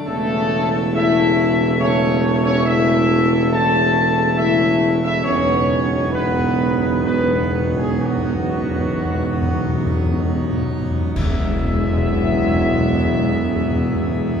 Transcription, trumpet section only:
\new Staff \with { instrumentName = "Trumpet section" } { \time 3/4 \key e \major \tempo 4 = 65 a'4 e''4 cis''8. cis''16 | e''4 a''4 e''8. e''16 | cis''4 b'4 b'8. gis'16 | fis'2~ fis'8 r8 |
e''2. | }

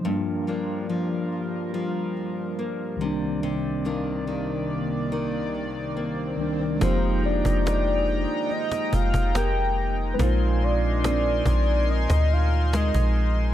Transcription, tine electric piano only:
\new Staff \with { instrumentName = "Tine electric piano" } { \time 4/4 \key f \dorian \tempo 4 = 71 <f g bes d'>2.~ <f g bes d'>8 <c, ees g bes d'>8~ | <c, ees g bes d'>2.~ <c, ees g bes d'>8 <c, ees g bes d'>8 | <aes bes g'>1 | <aes c' ees' f'>1 | }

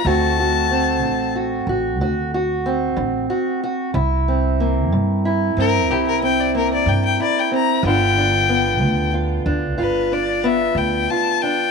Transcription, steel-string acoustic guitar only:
\new Staff \with { instrumentName = "Steel-string acoustic guitar" } { \time 12/8 \key d \dorian \tempo 4. = 62 << { <a c' fis'>8 fis'8 c'4 fis'8 fis'8 fis'8 fis'8 c'4 fis'8 fis'8 | e'8 c'8 bes4 e'8 c'8 e'8 c'8 bes4 e'8 c'8 | <d b d' f'>8 d'8 b4 f'8 d'8 f'8 d'8 b4 f'8 d'8 | } \\ { d4 r8 d4 r8 d4 r8 d4 r8 | c4 r8 c4 r8 c4 r8 c4 r8 | g,4 r8 g,4 r8 g,4 r8 g,4 r8 | } >> }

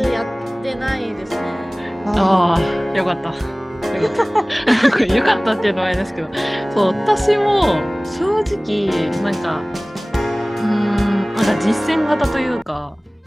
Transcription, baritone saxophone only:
\new Staff \with { instrumentName = "Baritone saxophone" } { \clef bass \time 6/8 \key bes \minor \tempo 4. = 48 bes,4 aes,8 f,4. | des4 c8 aes,4 r8 | ges,4 f,8 des4. | f,4 ees,8 f,4 r8 |
bes,4. aes,4 e,8 | }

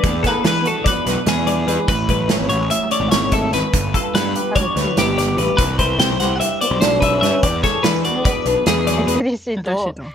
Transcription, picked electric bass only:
\new Staff \with { instrumentName = "Picked electric bass" } { \clef bass \time 9/8 \key e \mixolydian \tempo 4. = 97 e,8 r8 e8 r4 b,,16 r16 e,4 e,16 r16 | a,,4 a,16 gis,,16 a,,8 r8. gis,,16 gis,,4 gis,,16 r16 | g,,8 r8 g,8 r4 d,16 r16 g,,4 a,,16 r16 | c,4 c16 b,,16 c,8 r8. b,,16 b,,4 g,16 r16 |
e,8 r8 e8 r4 b,,16 r16 e,4 e,16 r16 | }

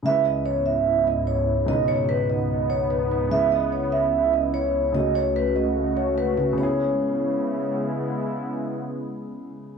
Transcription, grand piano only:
\new Staff \with { instrumentName = "Grand piano" } { \time 4/4 \key cis \minor \tempo 4 = 147 <cis gis e' b'>1 | <cis, b, gis dis' b'>1 | <cis gis e' b'>1 | <cis a fis' a'>2.~ <cis a fis' a'>8 <cis a fis' a'>8 |
<cis b e' gis'>1~ | <cis b e' gis'>1 | }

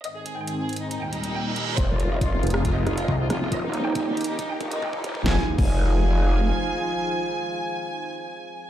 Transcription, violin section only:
\new Staff \with { instrumentName = "Violin section" } { \time 4/4 \key f \minor \tempo 4 = 138 ees''16 aes'16 aes'16 g''16 aes'16 aes'16 r16 ees'16 ees'16 g''16 ees'16 ees'16 g''16 ees'16 ees'16 ees'16 | c''16 f'16 f'16 ees''16 f'16 f'16 r16 f'16 f'16 ees''16 f'16 f'16 ees''16 f'16 f'16 f'16 | ees''16 ees'16 ees'16 g''16 ees'16 ees'16 r16 ees'16 ees'16 g''16 ees'16 ees'16 g''16 ees'16 ees'16 ees'16 | aes''16 r8 aes''2.~ aes''16~ |
aes''1 | }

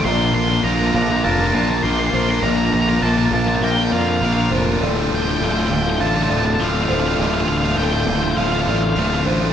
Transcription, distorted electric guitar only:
\new Staff \with { instrumentName = "Distorted electric guitar" } { \time 4/4 \key d \minor \tempo 4 = 101 <bes, f bes d' f' bes'>8. <bes d' f' bes'>16 <bes, f bes d' f' bes'>8 <bes d' f' bes'>8 <bes d' f' bes'>16 <bes d' f' bes'>8. <bes, f bes d' f' bes'>8 <bes d' f' bes'>16 <bes d' f' bes'>16 | <bes, f bes d' f' bes'>8. <bes d' f' bes'>16 <bes, f bes d' f' bes'>8 <bes d' f' bes'>8 <bes d' f' bes'>16 <bes d' f' bes'>8. <bes, f bes d' f' bes'>8 <bes d' f' bes'>16 <bes d' f' bes'>16 | <d, a, d a f'>8. <d a f'>16 <d, a, d a f'>8 <a, d a f'>8 <a, d a f'>16 <d a f'>8. <d, a, d a f'>8 <a, d a f'>16 <d a f'>16 | <d, a, d a f'>8. <d a f'>16 <d, a, d a f'>8 <a, d a f'>8 <a, d a f'>16 <d a f'>8. <d, a, d a f'>8 <a, d a f'>16 <d a f'>16 | }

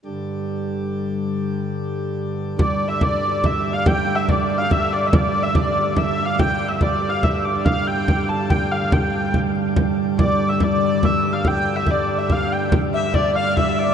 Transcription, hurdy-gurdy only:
\new Staff \with { instrumentName = "Hurdy-gurdy" } { \time 3/4 \key d \minor \tempo 4 = 142 r2. | r2. | \tuplet 3/2 { d''4 e''8 } d''4 \tuplet 3/2 { e''4 f''8 } | \tuplet 3/2 { g''4 e''8 d''4 f''8 e''8. d''8 e''16 } |
\tuplet 3/2 { d''4 e''8 } d''4 \tuplet 3/2 { e''4 f''8 } | \tuplet 3/2 { g''4 e''8 d''4 f''8 } e''8 d''8 | f''8 g''4 a''8 g''8 f''8 | g''4 r2 |
\tuplet 3/2 { d''4 e''8 } d''4 \tuplet 3/2 { e''4 f''8 } | \tuplet 3/2 { g''4 e''8 d''4 e''8 } f''8 g''8 | r8 e''8 d''8 f''8 e''8 d''8 | }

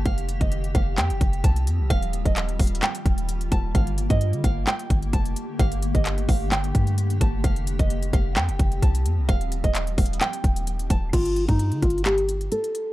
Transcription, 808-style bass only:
\new Staff \with { instrumentName = "808-style bass" } { \clef bass \time 4/4 \key g \minor \tempo 4 = 130 r8. f,,8. f,,8 f,16 f,,16 f,,8 c,8 f,16 c,16 | ees,,8. ees,,8. ees,,8 r8 ees,,4 ees,,8 | g,,8. g,8 d16 g,,8 r8 g,,8 f,,8 r8 | g,,8. g,,8. g,,4 g,4 g,,8 |
f,,8. f,,8. f,,8 f,16 f,,16 f,,8 c,8 f,16 c,16 | ees,,8. ees,,8. ees,,8 r8 ees,,4 ees,,8 | g,,8. g,8 d16 g,,4. r4 | }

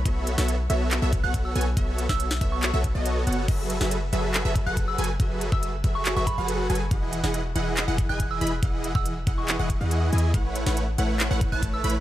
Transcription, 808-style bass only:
\new Staff \with { instrumentName = "808-style bass" } { \clef bass \time 4/4 \key fis \dorian \tempo 4 = 140 b,,8. b,,8. b,,8. b,,8 b,,8. b,,8 | b,,8. b,,8. b,,8. b,,8 b,,8. fis,,8 | fis,,8. fis,,8. fis,,8. fis,,8 fis,,8. fis,,8 | fis,,8. fis,,8. fis,,8. fis,,8 fis,,8. fis,,8 |
e,,8. e,,8. e,,8. e,,8 e,,8. e,,8 | e,,8. e,,8. e,,8. e,,8 e,8. e,8 | a,,8. a,,8. a,,8. a,,8 a,,8. a,,8 | }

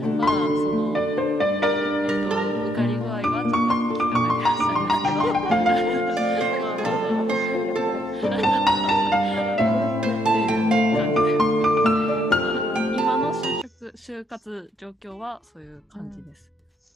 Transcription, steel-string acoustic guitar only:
\new Staff \with { instrumentName = "Steel-string acoustic guitar" } { \time 3/4 \key g \dorian \tempo 4 = 132 << { <a d' fis' a'>8 fis'8 d'4 d'8 a'8 | r8 g'8 d'2 | r8 f'8 d'4 d'8 a'8 | r8 g'8 d'2 |
<a c' f' a'>8 f'8 c'4 c'8 a'8 | a'4 c'8 f'8 c'8 f'8 | <c' bes' d''>8 c'4 bes'4 d''8 | <c' e' c''>8 c'4 e'4 c''8 |
<f' a' d''>8 f'4 a'4 d''8 | <c' g' a'>8 c'4 g'4. | } \\ { d4. a4. | g,4. g8 g,8 a,8 | bes,4. bes4. | bes,4. g8 d8 e8 |
f4. a4. | f8 a2~ a8 | g,4 g4 g4 | a,4 a4 a4 |
d4 a4 a4 | f4 a4 e8 f8 | } >> }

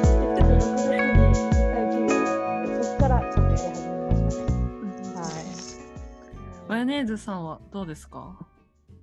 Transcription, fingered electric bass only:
\new Staff \with { instrumentName = "Fingered electric bass" } { \clef bass \time 4/4 \key b \mixolydian \tempo 4 = 81 r8 e,,8 r8 fis,,8 r2 | b,,8 fis,,8 r8 a,,8 b,,8 r4. | r8 fis,,8 r8 a,,8 r2 | }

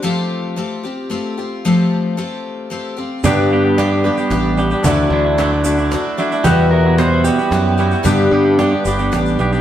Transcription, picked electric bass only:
\new Staff \with { instrumentName = "Picked electric bass" } { \clef bass \time 3/4 \key g \major \tempo 4 = 112 r2. | r2. | g,2 a,,4 | d,8 d,2 r8 |
e,2 fis,4 | g,8 g,4 g,,8 a,,8 b,,8 | }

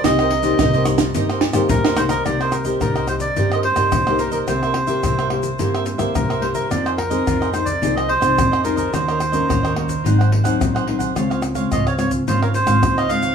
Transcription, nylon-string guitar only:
\new Staff \with { instrumentName = "Nylon-string guitar" } { \time 4/4 \key c \minor \tempo 4 = 108 << { <bes ees' g'>8 r16 <bes ees' g'>8. <bes ees' g'>8 <bes ees' g'>8 r16 <bes ees' g'>8. <bes ees' g'>16 r16 | <bes ees' g'>8. <bes ees' g'>8. <bes ees' g'>16 r16 <bes ees' g'>8 r16 <bes ees' g'>8 <bes ees' g'>8. | <bes e' g'>8 r16 <bes e' g'>8. <bes e' g'>16 r16 <bes e' g'>8. <bes e' g'>8. <bes e' g'>8 | <c' ees' aes'>8 r16 <c' ees' aes'>8. <c' ees' aes'>16 r16 <c' ees' aes'>8 r16 <c' ees' aes'>8. <c' ees' aes'>8 |
<bes des' ges'>8 r16 <bes des' ges'>8. <bes des' ges'>16 r16 <ges c' ees'>8. <ges c' ees'>8. <ges c' ees'>8 | <aes c' f'>8. <aes c' f'>8. <aes c' f'>8 <aes c' f'>8 r16 <aes c' f'>8. <aes c' f'>8 | } \\ { c4 g,4 c4 g,4 | c4 g,4 c4 g,4 | c4 g,4 c4 g,4 | f4 c4 f4 c4 |
ees4 bes,4 aes,4 ees4 | des4 aes,4 des4 aes,4 | } >> }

